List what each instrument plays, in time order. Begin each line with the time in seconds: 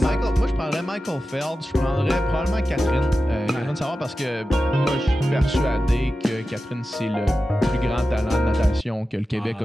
0.02 analog synth bass G#1, upright piano F#3 C#4 F4 A#4, kick, closed hi-hat
0.26 cross-stick
0.36 kick, closed hi-hat
0.72 cross-stick, closed hi-hat
1.05 closed hi-hat
1.28 closed hi-hat
1.41 closed hi-hat
1.74 analog synth bass G#1, upright piano F#3 C#4 F4 C5, kick, closed hi-hat
1.96 analog synth bass G#2
2.09 analog synth bass G#1, upright piano F#3 C4 F4 A#4, cross-stick, closed hi-hat
2.44 analog synth bass C2, closed hi-hat
2.65 closed hi-hat
2.77 analog synth bass C#2, upright piano F3 C4 D#4 G#4, closed hi-hat
2.87 upright piano A#4
3.01 cross-stick
3.12 kick, closed hi-hat
3.48 cross-stick, closed hi-hat
3.82 closed hi-hat
4.05 closed hi-hat
4.17 closed hi-hat
4.50 analog synth bass C#2, upright piano F3 C4 D#4 A#4, clean electric guitar F4 C#5, kick, closed hi-hat
4.73 analog synth bass C#3, clean electric guitar D#4 C5
4.87 analog synth bass C#2, clean electric guitar C#4 A#4, cross-stick, closed hi-hat
5.07 analog synth bass C#2, clean electric guitar C4 G#4, kick
5.21 analog synth bass C#3, clean electric guitar G#3 F4, closed hi-hat
5.41 clean electric guitar D#4, kick, closed hi-hat
5.54 analog synth bass G#1, upright piano F#3 C#4 F4 A#4, kick, closed hi-hat
5.88 kick, closed hi-hat
6.24 finger snap, snare, closed hi-hat
6.46 snare
6.57 closed hi-hat
6.93 upright piano A#4 D#5, closed hi-hat
7.14 upright piano C5 F5
7.27 analog synth bass G#1, upright piano C#5 F#5, kick, closed hi-hat
7.50 analog synth bass G#2, upright piano A#4 D#5
7.61 analog synth bass G#1, upright piano F#3 C4 F4 A#4, finger snap, snare, closed hi-hat
7.97 analog synth bass C2, closed hi-hat
8.17 closed hi-hat
8.30 analog synth bass C#2, upright piano F3 C4 D#4 A#4, closed hi-hat
8.53 snare
8.63 kick, closed hi-hat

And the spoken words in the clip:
Michael, moi, je prendrais Michael Phelps. Je prendrais probablement Catherine. euh, Ouais. Catherine Savard parce que moi, je suis persuadé que Catherine, c'est le plus grand talent de natation que le Québec Ah.